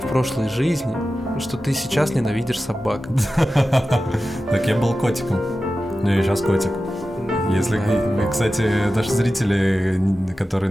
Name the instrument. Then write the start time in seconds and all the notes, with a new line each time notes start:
grand piano
0.02 C2 C4
0.21 C#4
0.36 E5
0.51 A#4
0.66 C#4
0.81 E5
0.94 F2 A#3
1.12 C4
1.25 A3 F5
1.44 A4
1.60 C4
1.76 F5
1.91 C2 G3
2.08 C4
2.25 F5
2.41 C5
2.57 C4
2.74 F5
2.91 C2
3.08 C4
3.24 E5
3.42 C5
3.58 C4
3.74 E5
3.88 F2 A4
4.05 C4 F4
4.21 A3
4.34 C4 F4
4.48 C4 F4 D5
4.62 C3
4.76 A3 C5
4.92 C4 F4
5.06 C3
5.21 C4 F4
5.32 C4 F4 A#4
5.49 A3
5.62 F2 A4
5.76 D4 F4
5.90 G3
6.04 D4 F4
6.17 D4 F4 G4
6.32 F3
6.43 G3 A#4
6.58 D4 F4
6.73 F3
6.87 D4 F4
7.01 D4 F4
7.16 G3
7.29 F2 A4
7.45 A3 F4
7.60 F3
7.75 A3 F4
7.89 A3 F4 D5
8.04 C3
8.18 D2 C5
8.34 A3 F4
8.50 F3
8.66 A3 F4
8.80 A3 F4
8.96 A2
9.06 C2 G3 C4 G4
9.10 E4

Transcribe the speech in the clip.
в прошлой жизни, что ты сейчас ненавидишь собак. Так я был котиком. Ну, я сейчас котик. Если вы, кстати, наши зрители, которые